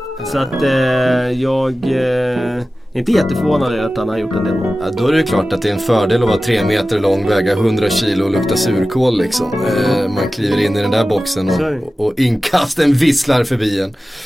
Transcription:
Already playing: tonewheel organ A4
0.20 tonewheel organ G#4
0.41 tonewheel organ B4
0.52 hollow-body jazz guitar C#3 F3 B3 D#4, tonewheel organ C#5
1.05 hollow-body jazz guitar C#3 F3 B3 D#4
1.83 hollow-body jazz guitar F#3 A#3 E4 G#4
2.36 hollow-body jazz guitar F#3 A#3 E4 G#4
3.13 tonewheel organ F#2 F#3 G#3 A#3 E4
3.67 hollow-body jazz guitar A#4
3.78 hollow-body jazz guitar F#4
4.12 hollow-body jazz guitar E4
4.31 tonewheel organ F#2 F#3 G#3 A#3 D#4
4.45 hollow-body jazz guitar E4
4.64 hollow-body jazz guitar F#4
4.97 hollow-body jazz guitar A#4
5.10 hollow-body jazz guitar F#4
5.28 tonewheel organ F#2 F#3 G#3 A#3 E4
5.42 hollow-body jazz guitar E4
5.76 hollow-body jazz guitar E4
5.96 hollow-body jazz guitar F#4
6.27 tonewheel organ F#2 F#3 G#3 A#3 E4, hollow-body jazz guitar A#4
6.40 hollow-body jazz guitar F#4
6.60 tonewheel organ F#2 F#3 G#3 A#3 D#4
6.72 hollow-body jazz guitar E4
7.05 hollow-body jazz guitar E4
7.24 hollow-body jazz guitar F#4
7.57 hollow-body jazz guitar A#4
7.69 hollow-body jazz guitar F#4
7.90 tonewheel organ F#2 F#3 G#3 A#3 E4
8.03 hollow-body jazz guitar E4
8.34 tonewheel organ B2 F#3 A3 C#4 D#4, hollow-body jazz guitar E4
8.54 hollow-body jazz guitar F#4
9.19 hollow-body jazz guitar A3 A4
9.34 hollow-body jazz guitar B3 B4
9.52 tonewheel organ B2 F#3 A3 C#4 F#4, hollow-body jazz guitar A3 A4
9.66 hollow-body jazz guitar C#4 C#5
9.85 hollow-body jazz guitar B3 B4
10.17 tonewheel organ B2 F#3 A3 C#4 D#4
10.51 hollow-body jazz guitar B3 B4
10.64 hollow-body jazz guitar C#4 C#5
10.84 hollow-body jazz guitar B3 B4
10.96 hollow-body jazz guitar D#4 D#5
11.18 hollow-body jazz guitar C#4 C#5
11.48 tonewheel organ B2 F#3 A3 C#4 D#4

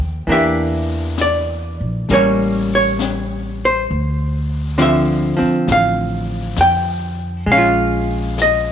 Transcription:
Already playing: hollow-body jazz guitar F3 A3 G4 G5
0.00 upright bass D#2
0.26 upright bass E2, hollow-body jazz guitar E3 A#3 D4, brush sweep
0.32 hollow-body jazz guitar G4 E5
1.18 hollow-body jazz guitar D5, snare, hi-hat pedal
1.80 upright bass A#1
2.09 upright bass A1, hollow-body jazz guitar G3 A#3 C#4, brush sweep, snare
2.14 hollow-body jazz guitar C#5
2.75 hollow-body jazz guitar C#5
2.99 snare, hi-hat pedal
3.65 hollow-body jazz guitar C5
3.89 upright bass D2, brush sweep
4.78 hollow-body jazz guitar D3 F3 C4, snare, hi-hat pedal
4.82 hollow-body jazz guitar E5
5.37 hollow-body jazz guitar F3 C4
5.41 muted upright bass stroke
5.67 upright bass A1, brush sweep, snare
5.72 hollow-body jazz guitar F5
6.57 upright bass F2, snare, hi-hat pedal
6.61 hollow-body jazz guitar G5
7.46 upright bass A#1, hollow-body jazz guitar G#3, brush sweep
7.52 hollow-body jazz guitar C#4 F5
7.58 hollow-body jazz guitar F4
8.38 hollow-body jazz guitar D#5, snare, hi-hat pedal

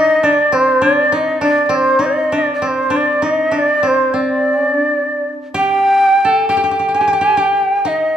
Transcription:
Already playing: koto D#4, shakuhachi D#5
0.23 koto D4, shakuhachi D5
0.52 koto C4, shakuhachi C5
0.82 koto D4, shakuhachi D5
1.12 koto D#4, shakuhachi D#5
1.41 koto D4, shakuhachi D5
1.66 koto C4, shakuhachi D5
1.75 shakuhachi C5
1.99 koto D#4
2.06 shakuhachi D#5
2.32 koto D4
2.38 shakuhachi D5
2.54 shakuhachi D5
2.62 koto C4
2.68 shakuhachi C5
2.90 koto D4
2.96 shakuhachi D5
3.22 koto D#4, shakuhachi D#5
3.51 koto D4
3.58 shakuhachi D5
3.83 koto C4
3.87 shakuhachi C5
4.14 koto C4, shakuhachi D5
4.56 koto C#4
4.82 koto D4
5.54 koto G4, shakuhachi G5
6.25 koto A4
6.49 koto G4, shakuhachi G5
6.57 koto G4
6.64 koto G4
6.71 koto G4
6.79 koto G4
6.89 koto G4
6.94 koto G4, shakuhachi G#5
7.01 koto G4
7.08 koto G4, shakuhachi G5
7.13 koto G4
7.21 koto G4, shakuhachi G#5
7.37 koto G4, shakuhachi G5
7.85 koto D#4, shakuhachi D#5

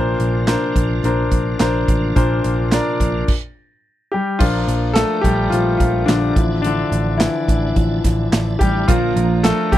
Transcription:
Already playing: picked electric bass A#1, grand piano A#2 D4 A#4 C5, tonewheel organ C3 F3 A#3 D4 F4
0.20 picked electric bass A#1, closed hi-hat
0.47 grand piano D4 A#4 C5, snare, clap, closed hi-hat
0.76 picked electric bass A#1, kick, closed hi-hat
1.04 picked electric bass A#1, grand piano D4 A#4 C5, closed hi-hat
1.32 picked electric bass A#1, kick, closed hi-hat
1.60 picked electric bass A#1, grand piano D4 A#4 C5, snare, clap, closed hi-hat
1.88 picked electric bass A1, kick, closed hi-hat
2.16 picked electric bass A#1, grand piano A#2 D4 A#4 C5, kick, closed hi-hat
2.44 picked electric bass A#1, closed hi-hat
2.72 grand piano D4 A#4 D5, snare, clap, closed hi-hat
3.00 picked electric bass A#1, kick, closed hi-hat
3.28 kick, crash
4.12 grand piano G3 G4
4.39 picked electric bass A#1, grand piano F3 A#3 D4 F4, tonewheel organ D4 A#4 D5 A#5, kick, crash
4.68 picked electric bass A#1, closed hi-hat
4.93 grand piano A3 A4, snare, clap, closed hi-hat
5.21 picked electric bass A#1, grand piano G4, kick, closed hi-hat
5.26 grand piano G3
5.50 picked electric bass A#1, grand piano F3 F4, closed hi-hat
5.77 picked electric bass A#1, grand piano F4, kick, closed hi-hat
5.82 grand piano F3
6.06 picked electric bass A#1, grand piano D4, snare, clap, closed hi-hat
6.10 grand piano D3
6.36 picked electric bass A1, grand piano F3 D4 E4, tonewheel organ E5 A5, kick, closed hi-hat
6.62 grand piano D4, closed hi-hat
6.66 grand piano D3
6.92 picked electric bass A1, closed hi-hat
7.18 grand piano E3 E4, snare, clap, closed hi-hat
7.48 picked electric bass A1, kick, closed hi-hat
7.76 picked electric bass A1, grand piano F3 D4 E4, kick, closed hi-hat
8.04 picked electric bass A1, kick, snare, closed hi-hat
8.32 picked electric bass A1, snare, clap, closed hi-hat
8.59 picked electric bass A1, grand piano G3 G4, kick, closed hi-hat
8.88 picked electric bass A#1, steel-string acoustic guitar A#2 D3 F3 A#3 D4 A#4, grand piano F3 F4, tonewheel organ A#4 A#5, kick, closed hi-hat
9.16 picked electric bass A#1, steel-string acoustic guitar F3 A#3 D4 A#4, closed hi-hat
9.43 steel-string acoustic guitar F3 A#3 D4 A#4, grand piano A3 A4, snare, clap, closed hi-hat
9.72 picked electric bass A#1, grand piano F3 G3 A#3 D4 G4, steel-string acoustic guitar F3 A#3 D4 A#4, kick, closed hi-hat

